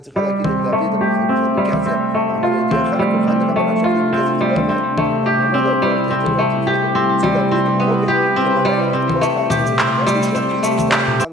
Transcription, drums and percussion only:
0.44 low conga
1.73 low conga
2.71 low conga
4.56 low conga
4.98 low conga
6.26 low conga
7.24 low conga
9.09 low conga
9.23 shaker
9.50 darbuka dum, low conga, shaker
9.66 darbuka ka, shaker
9.79 clap, shaker
10.08 shaker
10.23 shaker
10.36 shaker
10.51 darbuka ka, darbuka tek
10.64 shaker
10.78 darbuka tek, low conga, shaker
10.92 clap, shaker
11.08 darbuka dum
11.20 shaker

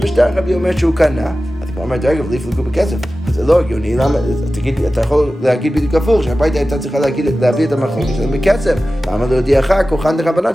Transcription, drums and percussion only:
0.02 cajon bass
0.77 cajon bass
1.04 cajon slap
1.52 cajon slap
1.69 cajon slap
1.85 cajon slap
2.02 cajon slap
2.52 cajon bass
3.03 cajon slap
3.27 cajon bass
3.52 cajon bass
4.02 cajon bass
4.77 cajon bass
5.03 cajon slap
5.52 cajon slap
5.69 cajon slap
5.77 cajon bass
5.85 cajon slap
6.02 cajon slap
6.27 cajon bass
6.52 cajon slap
7.04 cajon slap
7.27 cajon bass
7.52 cajon slap
8.02 cajon bass
8.77 cajon bass
9.04 cajon slap
9.53 cajon bass
10.02 cajon slap

